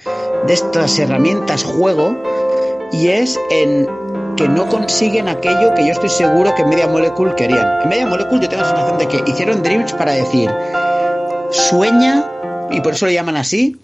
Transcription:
\new Staff \with { instrumentName = "Harp" } { \time 4/4 \key a \minor \tempo 4 = 56 << { c''4 d''8. e''16 c''4 c''4 | e''4 f''8. g''16 a''4 f''8 e''8 | \key d \minor f''4 g''8. a''16 f''8. g''16 f''8. e''16 | } \\ { a,,16 e,16 g16 c'16 a'16 g'16 a'16 c'16 a'16 c'16 a'16 g'16 a'16 c'16 g16 e,16 | f,16 c16 f16 c'16 a'16 f'16 c''16 f'16 c''16 f'16 c''16 f'16 a'16 c'16 f16 c16 | d,16 a,16 f16 c'16 a'16 f'16 c''16 f'16 c''16 f'16 c''16 f'16 a'16 c'16 f16 a,16 | } >> }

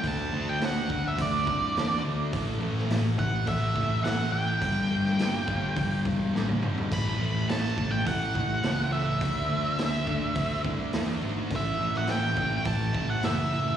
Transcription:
<<
  \new Staff \with { instrumentName = "Lead electric guitar" } { \time 4/4 \key d \mixolydian \tempo 4 = 104 a''8. g''16 fis''8. e''16 d''4. r8 | r4. fis''8 e''4 fis''8 g''8~ | g''2~ g''8 r4. | b''4 a''8. g''16 fis''4. e''8~ |
e''2~ e''8 r4. | e''8. fis''16 g''4 a''8. fis''16 e''4 | }
  \new Staff \with { instrumentName = "Distorted electric guitar" } { \clef bass \time 4/4 \key d \mixolydian <d a d'>8 <d a d'>8 <d a d'>8 <d a d'>8 <d a d'>8 <d a d'>8 <d a d'>8 <d a d'>8 | <a, e a>8 <a, e a>8 <a, e a>8 <a, e a>8 <a, e a>8 <a, e a>8 <a, e a>8 <a, e a>8 | <g, d g>8 <g, d g>8 <g, d g>8 <g, d g>8 <g, d g>8 <g, d g>8 <g, d g>8 <g, d g>8 | <a, e a>8 <a, e a>8 <a, e a>8 <a, e a>8 <a, e a>8 <a, e a>8 <a, e a>8 <a, e a>8 |
<d a d'>8 <d a d'>8 <d a d'>8 <d a d'>8 <d a d'>8 <d a d'>8 <d a d'>8 <d a d'>8 | <a, e a>8 <a, e a>8 <a, e a>8 <a, e a>8 <a, e a>8 <a, e a>8 <a, e a>8 <a, e a>8 | }
  \new Staff \with { instrumentName = "Picked electric bass" } { \clef bass \time 4/4 \key d \mixolydian d,8 d,8 d,8 d,8 d,8 c,8 e,8 d,8 | a,,8 a,,8 a,,8 a,,8 a,,8 a,,8 a,,4 | g,,8 g,,8 g,,8 g,,8 g,,8 e,,8 a,,8 gis,,8 | a,,8 a,,8 a,,8 a,,8 a,,8 a,,8 cis,4 |
d,8 d,8 d,8 d,8 d,8 c,8 e,8 gis,,8 | a,,8 a,,8 a,,8 a,,8 a,,8 a,,8 fis,,4 | }
  \new DrumStaff \with { instrumentName = "Drums" } \drummode { \time 4/4 <hho bd>4 <hho sn>8 bd8 <hho bd>8 bd8 <hho sn>4 | <hho bd>8. sn16 <hho sn>8 bd8 <hho bd>8 bd8 <hho sn>4 | <hho bd>8. sn16 <hho sn>8 bd8 <hho bd>8 bd8 sn16 tommh16 toml16 tomfh16 | <cymc bd>4 <hho sn>8 bd8 <hho bd>8 bd8 <hho sn>4 |
<hho bd>4 <hho sn>8 bd8 <hho bd>8 bd8 <hho sn>4 | <hho bd>8. sn16 <hho sn>8 bd8 <hho bd>8 bd8 <hho sn>4 | }
>>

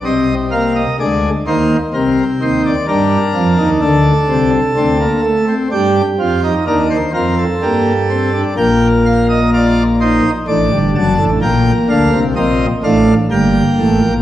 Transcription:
<<
  \new Staff \with { instrumentName = "Pipe organ" } { \time 3/4 \key g \phrygian \tempo 4 = 63 << { ees''8 f''16 ees''16 d''8 c''8 bes'8 c''16 d''16 | bes'4 a'2 | g'4 bes'16 c''16 bes'16 a'4~ a'16 | \key g \minor g''8 f''16 ees''16 d''8 c''8 d''8 a''8 |
g''8 f''8 ees''8 f''8 g''4 | } \\ { c'8 bes8 aes8 bes8 c'4 | d'2 c'16 bes16 a16 c'16 | d'8 f'16 ees'16 d'8 c'8 bes8 c'16 d'16 | bes4 f'8 ees'8 d'4 |
bes4 c'8 d'8 bes4 | } >> }
  \new Staff \with { instrumentName = "Pipe organ" } { \clef bass \time 3/4 \key g \phrygian <c, c>4 <d, d>8 <ees, ees>8 <c, c>8 <ees, ees>8 | <g, g>8 <f, f>16 <ees, ees>16 <d, d>8 <c, c>8 <d, d>8 r8 | <g, g>8 <f, f>8 <ees, ees>8 <f, f>8 <g, g>4 | \key g \minor <bes,, bes,>2 <a,, a,>16 <g,, g,>16 <fis,, fis,>16 <a,, a,>16 |
<bes,, bes,>8 <d, d>16 <c, c>16 <bes,, bes,>8 <a,, a,>8 <g,, g,>8 <a,, a,>16 <bes,, bes,>16 | }
>>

